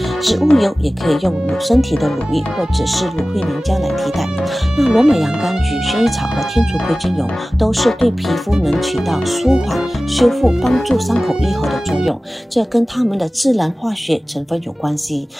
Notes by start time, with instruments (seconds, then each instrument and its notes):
Already playing: ocarina F#4, violin F#4
0.04 accordion F#3 B3 D4 F#4, davul high
0.27 fingered electric bass F#2, davul high
0.41 davul high
0.50 accordion F#3 B3 D4 F#4, davul high
0.76 fingered electric bass B1, davul low
1.00 accordion F#3 B3 D4 F#4, davul high
1.24 fingered electric bass F#2, davul high
1.29 violin C#5
1.48 accordion F#3 B3 D4 F#4, davul high
1.73 fingered electric bass C#2, violin B4, davul low
1.97 accordion F3 G#3 C#4 F4, davul high
2.21 fingered electric bass G#1, violin A4, davul high
2.44 accordion F3 G#3 C#4, violin G#4, davul high
2.48 accordion F4
2.68 fingered electric bass B1, violin A4, davul low
2.93 accordion F#3 B3 D4 F#4, davul high
3.15 fingered electric bass F#2, violin B4, davul high
3.42 accordion F#3 B3 D4 F#4, davul high
3.62 violin C#5, davul low
3.66 fingered electric bass C#2
3.79 davul high
3.90 accordion F3 G#3 C#4 F4, davul high
4.04 davul high
4.12 fingered electric bass F#2, violin D5, davul high
4.27 davul high
4.37 accordion F3 G#3 C#4 F4, violin C#5, davul high
4.51 davul high
4.59 fingered electric bass B1, violin D5, davul low
4.86 accordion F#3 B3 D4 F#4, davul high
5.08 fingered electric bass G#2, violin F5, davul high
5.34 accordion F#3 B3 D4 F#4, davul high
5.57 fingered electric bass C#2, violin F#5, davul low
5.84 accordion F3 G#3 C#4 F4
6.06 fingered electric bass C#2, violin G#5, davul high
6.32 accordion F3 G#3 C#4 F4, davul high
6.55 fingered electric bass B1, davul low
6.79 accordion F#3 B3 D4 F#4, davul high
7.04 fingered electric bass F#2, davul high
7.28 accordion F#3 B3 D4 F#4, davul high
7.52 fingered electric bass B1, davul low
7.77 accordion F#3 B3 D4 F#4, davul high
8.00 fingered electric bass F#2, davul high
8.14 davul high
8.24 accordion F#3 B3 D4 F#4, davul high
8.49 fingered electric bass B1, ocarina D4, violin D5, davul low
8.63 ocarina F4, violin F5, davul high
8.72 accordion D3 F#3 B3 D4 F#4, violin F#5, davul high
8.76 ocarina F#4
8.97 fingered electric bass F#2, ocarina G#4, violin G#5, davul high
9.11 ocarina F#4, violin F#5, davul high
9.22 accordion D3 F#3 B3 D4 F#4, ocarina F4, violin F5, davul high
9.47 fingered electric bass C#2, ocarina F#4, violin F#5, davul low
9.60 ocarina G#4, violin G#5, davul high
9.69 accordion C#3 F3 G#3 C#4 F4, ocarina F4, violin F5, davul high
9.94 fingered electric bass C#2, ocarina D4, davul high
9.99 violin D5
10.08 davul high
10.16 accordion C#3 F3 G#3 C#4 F4, davul high
10.21 ocarina C#4, violin C#5
10.43 fingered electric bass B1, ocarina F4, violin F5, davul low
10.57 ocarina F#4, violin F#5, davul high
10.66 accordion D3 F#3 B3 D4 F#4, ocarina G#4, davul high
10.71 violin G#5
10.91 fingered electric bass F#2, ocarina A4, davul high
10.95 violin A5
11.04 ocarina G#4, davul high
11.09 violin G#5
11.14 accordion D3 F#3 B3 D4 F#4, ocarina F#4, davul high
11.19 violin F#5
11.39 fingered electric bass C#2, ocarina G#4, davul low
11.44 violin G#5
11.53 ocarina A4, violin A5
11.62 accordion C#3 F3 G#3 C#4 F4, davul high
11.66 ocarina G#4, violin G#5
11.78 davul high
11.86 fingered electric bass F#2, ocarina F#4, davul high
11.92 violin F#5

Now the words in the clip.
植物油也可以用乳身体的乳液或者是乳会凝胶来替代。那罗马洋甘菊、薰衣草和天竺葵精油都是对皮肤能起到舒缓、修复、帮助伤口愈合的作用，这跟它们的自然化学成分有关系。